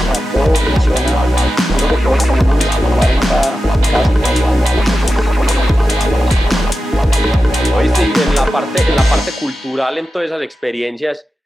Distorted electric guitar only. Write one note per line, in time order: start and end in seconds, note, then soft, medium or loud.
0.55 0.71 D#4 medium
0.55 0.71 G#4 medium
0.55 0.71 B4 loud
0.96 1.07 D#4 medium
0.96 1.07 G#4 medium
0.96 1.07 B4 medium
1.38 1.48 D#4 medium
1.38 1.48 G#4 medium
1.38 1.48 B4 loud
1.79 1.89 D#4 medium
1.79 1.89 G#4 medium
1.79 1.89 B4 loud
2.61 2.71 D#4 medium
2.61 2.71 G#4 medium
2.61 2.71 B4 medium
3.02 3.12 D#4 medium
3.02 3.12 G#4 medium
3.02 3.12 B4 loud
3.84 4.00 D#4 medium
3.84 4.00 G#4 medium
3.84 4.00 B4 loud
4.25 4.35 D#4 medium
4.25 4.35 G#4 medium
4.25 4.35 B4 loud
4.66 4.77 D#4 medium
4.66 4.77 G#4 medium
4.66 4.77 B4 loud
5.49 5.64 D#4 medium
5.49 5.64 G#4 medium
5.49 5.64 B4 loud
5.90 6.00 D#4 medium
5.90 6.00 G#4 medium
5.90 6.00 B4 medium
6.31 6.41 D#4 medium
6.31 6.41 G#4 medium
6.31 6.41 B4 loud
7.13 7.29 D#4 medium
7.13 7.29 G#4 medium
7.13 7.29 B4 medium
7.54 7.64 D#4 medium
7.54 7.64 G#4 medium
7.54 7.64 B4 medium
7.95 8.05 D#4 medium
7.95 8.05 G#4 medium
7.95 8.05 B4 loud
8.77 8.93 D#4 medium
8.77 8.93 G#4 medium
8.77 8.93 B4 loud
8.98 9.14 D#4 medium
8.98 9.14 G#4 medium
8.98 9.14 B4 medium